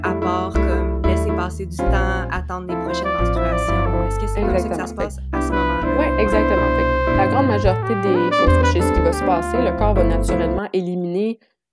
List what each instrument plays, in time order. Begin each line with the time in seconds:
Already playing: upright bass F2
0.05 upright piano G3 A3 E4
0.21 upright piano G3 A3 E4
0.54 upright bass C2, upright piano G3 A3 E4
0.71 upright piano G3 A3 E4
1.04 upright bass D#2, upright piano G3 A3 E4
1.29 upright piano G3 A3 E4
1.79 upright piano G3 C4 C#4 F4
1.86 upright bass A#1
2.36 upright bass D2
2.69 upright piano F3 C4 E4, trumpet A4
2.86 upright piano F3 C4 E4, trumpet C5
3.05 trumpet D5
3.19 upright bass A1, upright piano F3 C4 F4
3.35 upright piano F3 C4 E4, trumpet E5
3.52 trumpet D5
3.68 upright bass G1, upright piano F3 C4 E4
3.86 trumpet A4
3.93 upright piano F3 C4 E4
4.42 upright piano A3 B3 F4
4.50 upright bass D2
5.00 upright bass C2
5.33 upright piano B3 D4 E4, trumpet G4
5.50 upright piano B3 D4 E4, trumpet B4
5.82 upright bass C2, upright piano B3 D4 E4, trumpet C5
5.99 upright piano B3 D4 E4
6.32 upright bass C2, upright piano B3 D4 E4
6.57 upright piano B2 D4 E4
7.07 upright piano B2 D4 E4
7.15 upright bass G2
7.65 upright bass A2, trumpet A4
7.83 trumpet G4
8.05 upright piano G3 B3 C4 D4
8.16 trumpet B4
8.32 trumpet D5
8.38 upright piano G3 B3 C4 D4
8.47 upright bass E2, trumpet C5
8.63 trumpet B4
8.79 upright piano G3 B3 C4 D4, trumpet A4
8.96 upright bass D2
9.13 trumpet G4
9.21 upright piano G3 B3 C4 D4
9.30 trumpet F4
9.54 upright piano F3 C4 E4
9.79 upright bass G1
9.95 upright piano F3 A3 B3 E4
10.28 upright bass C2, upright piano F3 A3 B3 E4